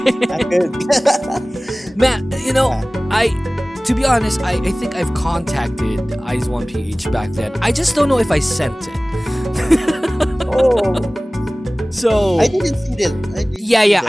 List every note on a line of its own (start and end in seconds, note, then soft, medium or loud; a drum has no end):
0.00 0.39 A3 medium
0.00 0.39 B3 medium
0.00 0.39 D4 medium
0.00 0.39 F#4 medium
0.00 1.01 F#4 loud
0.11 shaker medium
0.29 0.38 C#5 medium
0.29 high conga medium
0.29 shaker medium
0.41 0.71 A3 medium
0.41 0.71 B3 medium
0.41 0.72 D4 medium
0.41 0.72 F#4 medium
0.41 0.51 D5 medium
0.41 cross-stick loud
0.41 high conga medium
0.41 low conga medium
0.41 shaker medium
0.61 cross-stick medium
0.61 shaker medium
0.73 0.98 A3 medium
0.73 0.99 B3 medium
0.73 0.99 D4 medium
0.73 0.99 F#4 loud
0.73 low conga medium
0.73 shaker medium
0.92 1.01 C#5 medium
0.92 high conga medium
0.92 shaker medium
1.05 1.17 D5 medium
1.05 cross-stick loud
1.05 shaker medium
1.22 1.46 A3 medium
1.22 1.46 B3 medium
1.22 1.46 D4 medium
1.22 1.46 F#4 medium
1.22 high conga medium
1.22 shaker medium
1.36 cross-stick medium
1.36 low conga medium
1.36 shaker medium
1.54 1.64 B4 medium
1.54 high conga medium
1.54 shaker medium
1.68 1.77 A4 medium
1.68 cross-stick loud
1.68 low conga medium
1.68 shaker medium
1.86 high conga medium
1.86 shaker loud
2.00 2.37 F#1 loud
2.00 2.88 A3 medium
2.00 2.88 C#4 medium
2.00 2.88 E4 medium
2.00 2.88 F#4 loud
2.00 2.09 A4 medium
2.00 kick loud
2.00 shaker medium
2.18 shaker soft
2.31 2.83 E4 medium
2.31 2.40 C#5 medium
2.31 high conga medium
2.31 shaker medium
2.50 2.83 A1 medium
2.50 cross-stick loud
2.50 shaker loud
2.63 kick medium
2.63 shaker medium
2.81 2.95 F#4 medium
2.81 2.90 B4 medium
2.81 high conga medium
2.81 shaker medium
2.94 3.18 F#1 medium
2.94 3.24 A3 medium
2.94 3.24 C#4 medium
2.94 3.24 E4 medium
2.94 3.24 F#4 medium
2.94 3.29 F#4 medium
2.94 3.03 C#5 medium
2.94 cross-stick loud
2.94 high conga medium
2.94 shaker medium
3.13 cross-stick medium
3.13 shaker medium
3.26 3.64 F#1 loud
3.26 3.78 E4 loud
3.26 kick loud
3.26 low conga medium
3.26 shaker medium
3.44 3.53 B4 medium
3.44 high conga medium
3.44 shaker medium
3.58 3.67 C#5 medium
3.58 cross-stick loud
3.58 shaker soft
3.75 4.21 A4 loud
3.75 high conga medium
3.75 shaker medium
3.89 kick medium
3.89 low conga medium
3.89 shaker medium
4.07 4.18 A1 medium
4.07 4.16 A4 medium
4.07 high conga medium
4.07 shaker soft
4.21 4.68 B1 medium
4.21 4.50 A3 medium
4.21 4.50 B3 medium
4.21 4.51 D4 medium
4.21 4.51 F#4 medium
4.21 4.55 A4 loud
4.21 cross-stick loud
4.21 low conga medium
4.21 shaker medium
4.39 4.48 C#5 medium
4.39 high conga medium
4.39 shaker loud
4.52 4.77 A3 medium
4.52 4.78 B3 medium
4.52 4.78 D4 medium
4.52 4.78 F#4 loud
4.52 5.48 F#4 loud
4.52 4.61 B4 medium
4.52 kick loud
4.52 shaker medium
4.71 shaker soft
4.84 4.93 D5 medium
4.84 high conga medium
4.84 shaker medium
5.02 5.36 C#2 medium
5.02 5.44 A3 medium
5.02 5.44 B3 medium
5.02 5.44 D4 medium
5.02 5.44 F#4 medium
5.02 cross-stick loud
5.02 shaker loud
5.16 kick medium
5.16 shaker medium
5.34 5.43 C#5 medium
5.34 high conga medium
5.34 shaker medium
5.47 5.71 B1 medium
5.47 5.77 A3 medium
5.47 5.77 B3 medium
5.47 5.77 D4 medium
5.47 5.77 F#4 medium
5.47 5.56 D5 medium
5.47 cross-stick loud
5.47 high conga medium
5.47 shaker medium
5.66 cross-stick medium
5.66 shaker medium
5.79 6.16 A1 medium
5.79 6.04 A3 medium
5.79 6.04 B3 medium
5.79 6.04 D4 medium
5.79 6.04 F#4 loud
5.79 kick loud
5.79 low conga medium
5.79 shaker medium
5.97 6.06 C#5 medium
5.97 high conga medium
5.97 shaker medium
6.11 6.19 D5 medium
6.11 shaker medium
6.28 6.39 A1 medium
6.28 6.51 A3 medium
6.28 6.51 B3 medium
6.28 6.51 D4 medium
6.28 6.52 F#4 medium
6.28 high conga medium
6.28 shaker loud
6.42 kick loud
6.42 cross-stick medium
6.42 low conga medium
6.42 shaker medium
6.59 6.69 B4 medium
6.59 high conga medium
6.59 shaker medium
6.73 6.97 E1 medium
6.73 6.82 A4 medium
6.73 low conga medium
6.73 shaker medium
6.92 high conga medium
6.92 shaker loud
7.05 7.43 F#1 loud
7.05 7.93 A3 medium
7.05 7.94 C#4 medium
7.05 7.94 E4 medium
7.05 7.94 F#4 loud
7.05 7.14 A4 medium
7.05 kick loud
7.05 shaker medium
7.23 shaker medium
7.37 7.89 C#4 loud
7.37 7.46 C#5 medium
7.37 high conga medium
7.37 shaker medium
7.55 7.89 A1 medium
7.55 cross-stick loud
7.55 shaker loud
7.68 kick medium
7.68 shaker medium
7.87 8.00 E4 medium
7.87 7.95 B4 medium
7.87 high conga medium
7.87 shaker medium
7.99 8.24 F#1 medium
7.99 8.29 A3 medium
7.99 8.29 C#4 medium
7.99 8.29 E4 medium
7.99 8.34 E4 loud
7.99 8.30 F#4 medium
7.99 8.09 C#5 medium
7.99 cross-stick loud
7.99 high conga medium
7.99 shaker medium
8.18 cross-stick medium
8.18 shaker medium
8.31 8.69 F#1 loud
8.31 8.84 F#4 loud
8.31 kick loud
8.31 low conga medium
8.31 shaker medium
8.50 8.59 B4 medium
8.50 high conga medium
8.50 shaker medium
8.63 8.72 C#5 medium
8.63 cross-stick loud
8.63 shaker medium
8.81 9.28 E4 loud
8.81 high conga medium
8.81 shaker loud
8.94 kick loud
8.94 low conga medium
8.94 shaker medium
9.12 9.23 A1 medium
9.12 9.22 A4 medium
9.12 high conga medium
9.12 shaker soft
9.26 9.74 B1 medium
9.26 9.56 A3 medium
9.26 9.56 B3 medium
9.26 9.56 D4 medium
9.26 9.56 F#4 medium
9.26 11.16 F#4 loud
9.26 cross-stick loud
9.26 low conga medium
9.26 shaker medium
9.44 9.53 C#5 medium
9.44 high conga medium
9.44 shaker loud
9.58 9.83 A3 medium
9.58 9.83 B3 medium
9.58 9.83 D4 medium
9.58 9.83 F#4 medium
9.58 9.67 B4 loud
9.58 kick loud
9.58 shaker medium
9.76 shaker medium
9.89 9.98 D5 medium
9.89 high conga medium
9.89 shaker medium
10.07 10.53 C#2 medium
10.07 10.49 A3 medium
10.07 10.49 B3 medium
10.07 10.49 D4 medium
10.07 10.50 F#4 medium
10.07 cross-stick loud
10.07 shaker loud
10.21 kick medium
10.21 shaker medium
10.39 10.48 C#5 medium
10.39 high conga medium
10.39 shaker medium
10.52 10.76 B1 medium
10.52 10.82 A3 medium
10.52 10.82 B3 medium
10.52 10.82 D4 medium
10.52 10.82 F#4 medium
10.52 10.64 D5 medium
10.52 cross-stick loud
10.52 high conga medium
10.52 shaker medium
10.71 cross-stick loud
10.71 shaker medium
10.84 11.08 A1 medium
10.84 11.09 A3 medium
10.84 11.09 B3 medium
10.84 11.09 D4 medium
10.84 11.09 F#4 medium
10.84 low conga medium
10.84 shaker medium
11.02 11.11 C#5 medium
11.02 high conga medium
11.02 shaker medium
11.16 11.25 D5 medium
11.16 cross-stick loud
11.16 shaker medium
11.33 11.44 A1 medium
11.33 11.56 A3 medium
11.33 11.56 B3 medium
11.33 11.56 D4 medium
11.33 11.56 F#4 medium
11.33 high conga medium
11.33 shaker loud
11.47 cross-stick medium
11.47 low conga medium
11.47 shaker medium
11.65 11.76 B1 medium
11.65 11.74 B4 medium
11.65 high conga medium
11.65 shaker medium
11.79 11.93 E1 medium
11.79 11.88 A4 medium
11.79 cross-stick medium
11.79 low conga medium
11.79 shaker medium
11.97 high conga medium
11.97 shaker loud
12.10 12.48 F#1 loud
12.10 12.99 A3 medium
12.10 12.99 C#4 medium
12.10 12.99 E4 medium
12.10 12.99 F#4 medium
12.10 12.19 C#5 medium
12.10 kick loud
12.10 crash medium
12.10 shaker medium
12.29 shaker medium
12.42 12.51 B4 medium
12.42 high conga medium
12.42 shaker medium
12.60 12.94 A1 medium
12.60 12.69 C#5 medium
12.60 cross-stick loud
12.60 shaker loud
12.73 kick medium
12.73 shaker medium
12.92 high conga medium
12.92 shaker medium
13.05 13.29 F#1 medium
13.05 13.35 A3 medium
13.05 13.35 C#4 medium
13.05 13.35 E4 medium
13.05 13.35 F#4 medium
13.05 13.14 A4 medium
13.05 cross-stick loud
13.05 high conga medium
13.05 low conga medium
13.05 shaker medium
13.24 cross-stick medium
13.24 shaker medium
13.37 13.56 F#1 loud
13.37 13.46 B4 medium
13.37 kick loud
13.37 low conga medium
13.37 shaker medium